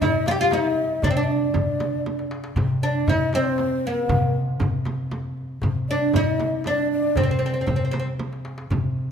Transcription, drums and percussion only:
0.01 darbuka dum, frame drum
0.26 darbuka tek, frame drum
0.51 darbuka tek, frame drum
0.77 darbuka ka
1.02 darbuka dum, frame drum
1.54 darbuka dum, frame drum
1.80 darbuka tek, frame drum
2.06 darbuka tek, frame drum
2.19 darbuka ka
2.31 darbuka tek
2.44 darbuka ka
2.57 frame drum, darbuka dum
3.08 frame drum, darbuka dum
3.33 darbuka tek, frame drum
3.58 darbuka tek, frame drum
3.84 darbuka ka
4.09 darbuka dum, frame drum
4.60 darbuka dum, frame drum
4.85 darbuka tek, frame drum
5.11 darbuka tek, frame drum
5.37 darbuka ka
5.62 darbuka dum, frame drum
6.13 darbuka dum, frame drum
6.40 darbuka tek, frame drum
6.64 darbuka tek, frame drum
6.89 darbuka ka
7.16 darbuka dum, frame drum
7.67 darbuka dum, frame drum
7.93 darbuka tek, frame drum
8.19 darbuka tek, frame drum
8.33 darbuka ka
8.45 darbuka tek
8.58 darbuka ka
8.71 darbuka dum, frame drum

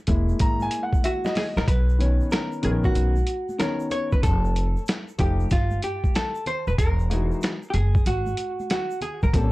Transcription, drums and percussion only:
0.07 kick, closed hi-hat, low conga, shaker
0.29 high conga, shaker
0.39 kick, closed hi-hat, shaker
0.60 high conga, shaker
0.71 closed hi-hat, shaker
0.93 kick, high conga, shaker
1.04 closed hi-hat, low conga, shaker
1.25 snare, high conga, shaker
1.35 snare, open hi-hat, low conga, shaker
1.57 snare, shaker
1.68 kick, closed hi-hat, shaker
1.89 shaker
2.00 closed hi-hat, shaker
2.21 shaker
2.31 snare, closed hi-hat, shaker
2.52 shaker
2.63 closed hi-hat, high conga, low conga, shaker
2.84 kick, high conga, shaker
2.95 closed hi-hat, shaker
3.16 high conga, shaker
3.27 closed hi-hat, shaker
3.49 high conga, shaker
3.60 snare, closed hi-hat, low conga, shaker
3.80 shaker
3.91 closed hi-hat, low conga, shaker
4.12 kick, shaker
4.23 kick, closed hi-hat, shaker
4.45 shaker
4.56 closed hi-hat, shaker
4.77 shaker
4.86 snare, closed hi-hat, shaker
5.08 shaker
5.19 kick, closed hi-hat, high conga, low conga, shaker
5.40 high conga, shaker
5.50 kick, snare, closed hi-hat, shaker
5.71 high conga, shaker
5.82 closed hi-hat, shaker
6.04 kick, high conga, shaker
6.15 snare, closed hi-hat, low conga, shaker
6.35 shaker
6.46 closed hi-hat, low conga, shaker
6.67 shaker
6.78 kick, closed hi-hat, shaker
6.99 shaker
7.11 closed hi-hat, shaker
7.32 shaker
7.41 snare, closed hi-hat, shaker
7.63 shaker
7.73 closed hi-hat, high conga, low conga, shaker
7.95 kick, high conga, shaker
8.06 closed hi-hat, shaker
8.26 high conga, shaker
8.37 closed hi-hat, shaker
8.60 high conga, shaker
8.70 snare, closed hi-hat, low conga, shaker
8.91 shaker
9.01 closed hi-hat, low conga, shaker
9.22 kick, shaker
9.34 kick, closed hi-hat, shaker

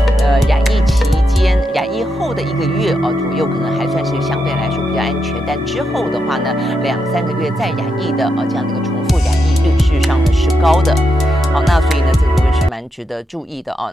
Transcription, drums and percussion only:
0.08 cross-stick
0.19 closed hi-hat
0.42 kick, closed hi-hat
0.66 finger snap, closed hi-hat
0.89 kick, closed hi-hat
0.97 closed hi-hat
1.01 cross-stick, closed hi-hat
1.12 kick, closed hi-hat
1.36 closed hi-hat
9.09 kick, closed hi-hat, crash
9.33 closed hi-hat
9.56 closed hi-hat
9.80 kick, closed hi-hat
10.03 finger snap, closed hi-hat
10.26 kick, closed hi-hat
10.50 closed hi-hat
10.74 closed hi-hat
10.85 closed hi-hat
10.97 closed hi-hat
11.20 closed hi-hat
11.44 closed hi-hat
11.67 kick, open hi-hat
11.91 finger snap, closed hi-hat
12.14 kick, closed hi-hat
12.38 kick, closed hi-hat
12.61 closed hi-hat

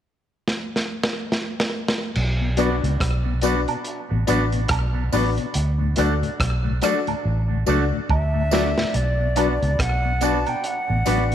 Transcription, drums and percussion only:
0.48 snare
0.76 snare
1.03 snare
1.32 snare
1.60 snare
1.88 snare
2.15 crash
2.57 closed hi-hat, tambourine
2.84 closed hi-hat
3.00 kick, cross-stick, closed hi-hat
3.41 closed hi-hat, tambourine
3.68 closed hi-hat, high woodblock
3.84 closed hi-hat
4.27 closed hi-hat, tambourine
4.52 closed hi-hat
4.68 kick, cross-stick, closed hi-hat, high woodblock
5.12 open hi-hat, tambourine
5.38 closed hi-hat
5.54 closed hi-hat
5.96 closed hi-hat, tambourine
6.23 closed hi-hat
6.40 kick, cross-stick, closed hi-hat
6.82 cross-stick, closed hi-hat, tambourine
7.07 closed hi-hat, high woodblock
7.67 tambourine
8.10 kick, high woodblock
8.51 snare, tambourine
8.78 snare
8.94 closed hi-hat
9.36 closed hi-hat, tambourine, high woodblock
9.63 closed hi-hat
9.79 kick, cross-stick, closed hi-hat
10.21 closed hi-hat, tambourine
10.46 closed hi-hat, high woodblock
10.64 closed hi-hat
11.06 closed hi-hat, tambourine

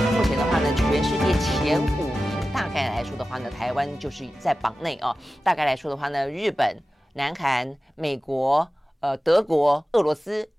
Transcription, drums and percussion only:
0.11 closed hi-hat, high conga, shaker
0.24 kick, snare, clap, closed hi-hat, shaker
0.38 closed hi-hat, muted conga, high conga, shaker
0.51 open hi-hat
0.65 closed hi-hat, low conga, shaker
0.78 kick, closed hi-hat, shaker
0.91 closed hi-hat, muted conga, shaker
1.04 open hi-hat, shaker
1.20 closed hi-hat, high conga, shaker
1.33 kick, snare, clap, closed hi-hat, muted conga, shaker
1.47 closed hi-hat, muted conga, high conga, low conga, shaker
1.61 open hi-hat, low conga
1.74 closed hi-hat, shaker
1.87 kick, closed hi-hat, muted conga, shaker
2.01 closed hi-hat, muted conga, shaker
2.14 open hi-hat, high conga
2.30 closed hi-hat, high conga, shaker
2.42 kick, snare, clap, closed hi-hat, shaker
2.56 closed hi-hat, high conga, shaker
2.69 open hi-hat
2.83 closed hi-hat, low conga, shaker
2.96 kick, closed hi-hat, muted conga, shaker
3.11 closed hi-hat, shaker
3.23 open hi-hat, shaker
3.39 closed hi-hat, high conga, shaker
3.51 kick, snare, clap, closed hi-hat, shaker
3.66 closed hi-hat, muted conga, high conga, low conga, shaker
3.79 open hi-hat, low conga
3.94 closed hi-hat, shaker
4.06 kick, closed hi-hat, shaker
4.20 closed hi-hat, shaker
4.33 open hi-hat, high conga
4.48 closed hi-hat, high conga, shaker
4.61 kick, snare, clap, closed hi-hat, shaker
4.75 closed hi-hat, muted conga, high conga, shaker
4.88 open hi-hat
5.02 closed hi-hat, low conga, shaker
5.15 kick, closed hi-hat, muted conga, shaker
5.29 snare, closed hi-hat, shaker
5.42 open hi-hat, shaker
5.57 closed hi-hat, high conga, shaker
5.70 kick, snare, clap, closed hi-hat, muted conga, shaker
5.84 closed hi-hat, high conga, low conga, shaker
5.97 open hi-hat, low conga, shaker
6.12 closed hi-hat, shaker
6.25 kick, closed hi-hat, muted conga, shaker
6.38 closed hi-hat, muted conga, shaker
6.51 open hi-hat, high conga
6.66 closed hi-hat, high conga, shaker
6.79 kick, snare, clap, closed hi-hat, muted conga, shaker
6.93 closed hi-hat, high conga, shaker
7.06 open hi-hat, shaker
7.19 closed hi-hat, low conga, shaker

